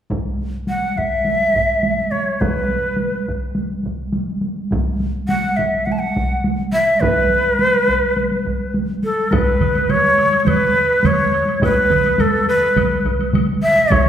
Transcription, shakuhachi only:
0.69 F#5
0.98 E5
2.11 C#5
2.41 B4
5.28 F#5
5.57 E5
5.86 F#5
5.92 A5
5.99 F#5
6.73 E5
7.00 B4
9.04 A4
9.32 B4
9.90 C#5
10.40 C#5
10.47 B4
11.06 C#5
11.64 B4
12.20 A4
12.49 B4
13.63 E5
13.92 C#5

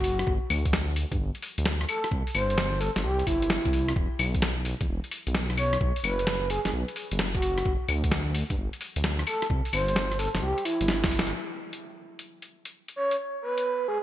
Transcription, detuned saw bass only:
Already playing: F#1
0.27 G1
0.50 D2
1.12 G2
1.19 G1
1.58 D2
2.12 C2
2.35 G1
2.96 G1
3.04 C2
3.27 G1
3.65 C2
3.96 E1
4.19 B1
4.81 E2
4.88 E1
5.27 B1
5.81 B1
6.04 F#1
6.66 F#1
6.73 B1
7.12 F#1
7.65 G1
7.88 D2
8.50 G2
8.58 G1
8.96 D2
9.50 C2
9.73 G1
10.35 G1
10.42 C2
10.81 G1
11.04 G1
11.12 G1
11.27 G1

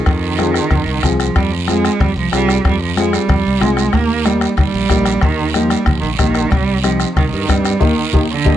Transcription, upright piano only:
0.38 C4 F4 G#4
1.03 C4 F4 G#4
1.68 C4 F4 G#4
2.32 C4 F4 G#4
2.97 C4 F4 G#4
3.60 C4 F4 G#4
4.25 A#3 D#4 G4
4.90 A#3 D#4 G4
5.55 A#3 D#4 G4
6.19 A#3 D#4 G4
6.83 C4 D#4 G4
7.48 C4 D#4 G4
7.80 A#3 D#4 G4
8.14 A#3 D#4 G4
8.46 A#3 D#4 G4

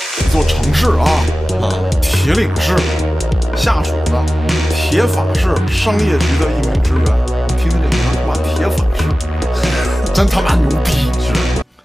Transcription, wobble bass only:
0.21 D#2
1.28 D#2
1.49 F#2
2.56 D#2
2.99 D#2
3.20 A#1
3.63 D#2
4.70 D#2
4.92 F#2
5.36 F2
6.42 A#1
7.06 B1
8.13 B1
8.35 D#2
9.42 B1
9.85 B1
10.06 F#1
10.49 B1
11.56 B1

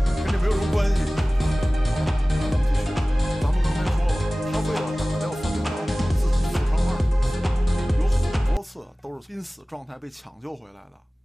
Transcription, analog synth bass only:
0.06 A#1
0.17 D#2
0.51 D#2
0.62 D#2
0.95 D#2
1.40 D#2
1.85 A#1
1.96 D#2
2.30 D#2
2.41 G#1
2.74 G#1
3.19 G#1
3.64 D#2
3.75 G#1
4.09 G#1
4.20 G#1
4.54 G#1
4.98 G#1
5.43 D#1
5.54 D#2
5.88 G#1
5.99 F1
6.33 F1
6.78 F1
7.22 C2
7.33 F1
7.67 F1
7.78 F1
8.12 F1

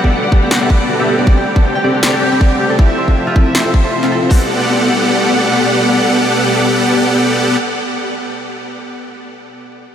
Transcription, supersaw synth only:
0.04 B3 G4 A4 D5 E5
0.13 B3 G4 A4 D5 F#5
0.32 B3 G4 A4 D5 F#5
0.42 B3 G4 A4 D5 E5
0.51 B3 G4 A4 D5 F#5
0.61 B3 G4 A4 D5 E5
0.80 B3 G4 A4 D5 A5
0.99 B3 G4 A4 D5 E5
1.18 B3 G4 A4 D5 G5
1.27 C4 G4 A4 D5 G5
1.56 C4 G4 A4 D5 F#5
1.65 C4 G4 A4 D5 G5
1.84 C4 G4 A4 D5 G5
1.94 C4 G4 A4 D5 F#5
2.03 C4 G4 A4 D5 G5
2.13 C4 G4 A4 D5 F#5
2.32 C4 G4 A4 D5 B5
2.51 C4 G4 A4 D5 F#5
2.70 C4 G4 A4 D5 A5
2.79 C4 F4 A4 E5
3.08 C4 F4 A4 E5 G5
3.17 C4 F4 A4 E5 A5
3.36 C4 F4 A4 E5 A5
3.46 C4 F4 A4 E5 G5
3.55 C4 F4 A4 E5 A5
3.65 C4 F4 A4 E5 G5
3.84 C4 F4 A4 E5 A5
4.03 C4 F4 A4 E5 G5
4.22 C4 F4 A4 E5 C6
4.31 B3 G4 A4 D5 F#5

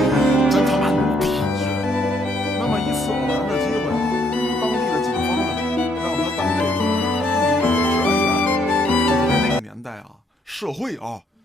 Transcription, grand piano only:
Already playing: C2 D#4 G#4
0.11 D2
0.33 G4
0.55 D4
0.76 G3
0.98 D2
1.19 D4 F#4
1.40 G2
1.60 D4
1.83 B3
2.03 D4
2.25 G4
2.45 D4
2.66 D2
2.86 D4
3.06 C4
3.28 D4
3.49 A4
3.69 D4
3.90 D#2
4.12 F#4
4.32 B3
4.53 F#4
4.74 B4
4.95 F#4
5.15 E2
5.37 E4
5.57 B3
5.77 E4
5.97 B4
6.18 E4
6.39 F#2
6.59 D4
6.80 A3
7.01 D4
7.21 D5
7.42 D4
7.63 E2
7.83 G4
8.05 G3
8.25 G4
8.46 C5
8.67 G4
8.88 E2
9.09 G4 C#5
9.29 D2
9.50 G4 D5

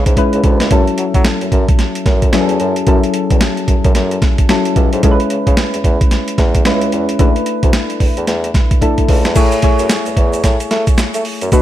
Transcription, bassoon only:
0.06 G#2
0.34 C#2
0.44 D2
0.60 C#2
0.71 F#2
0.98 F#3
1.14 F#3
1.41 F#2
1.52 F#2
2.06 F#2
2.33 E2
2.60 F#2
2.87 F#2
3.31 E2
3.68 F#2
3.85 F#2
3.95 F#2
4.76 C#2
4.93 G#2
5.03 C#2
5.31 C#3
5.47 C#3
5.74 E2
5.84 E2
6.38 E2
6.65 C#2
6.93 E2
7.19 E2
7.63 D2
8.00 E2
8.17 E2
8.28 E2
9.09 C#2
9.25 E2
9.36 A2
9.79 F#2
10.06 E2
10.17 E2
10.44 A2
10.71 A3
11.14 A3
11.42 F#2
11.52 B2

